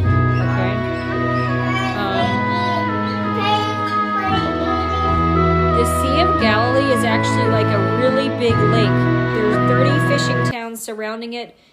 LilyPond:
<<
  \new Staff \with { instrumentName = "Oboe" } { \time 6/8 \key b \mixolydian \tempo 4. = 57 gis'8 fis'4 dis''8 cis''4 | b'4 a'8 gis'4. | a'8 gis'4 e''8 dis''4 | cis''4 b'8 a'4 r8 |
gis'8 fis'4 dis''8 cis''4 | }
  \new Staff \with { instrumentName = "Felt piano" } { \time 6/8 \key b \mixolydian b,,4. <e' b'>4. | gis,4. <dis' b'>4. | e,4. <fis' b'>4. | a,,4. <e' a'>4. |
b,,4. e'4. | }
  \new Staff \with { instrumentName = "Harp" } { \time 6/8 \key b \mixolydian b,8 e'8 b'8 b8 b'8 e'8 | gis,8 dis'8 b'8 b8 b'8 dis'8 | e,8 fis'8 b'8 b8 b'8 fis'8 | a,8 e'8 a'8 cis'8 a'8 e'8 |
b,8 e'8 b8 fis8 e'8 b8 | }
  \new Staff \with { instrumentName = "Violin section" } { \time 6/8 \key b \mixolydian << { e'2. | gis'2. | fis'2. | e'2.~ |
e'2. | } \\ { e'2. | dis'2. | e'2.~ | e'2. |
b2. | } >> }
  \new Staff \with { instrumentName = "Viola section" } { \time 6/8 \key b \mixolydian << { b2.~ | b2. | b2. | cis'2. |
b2. | } \\ { b2.~ | b2. | e2.~ | e2. |
e2. | } >> }
  \new Staff \with { instrumentName = "Cello section" } { \clef bass \time 6/8 \key b \mixolydian b,2. | gis,2. | e,2. | a,2. |
b,2. | }
>>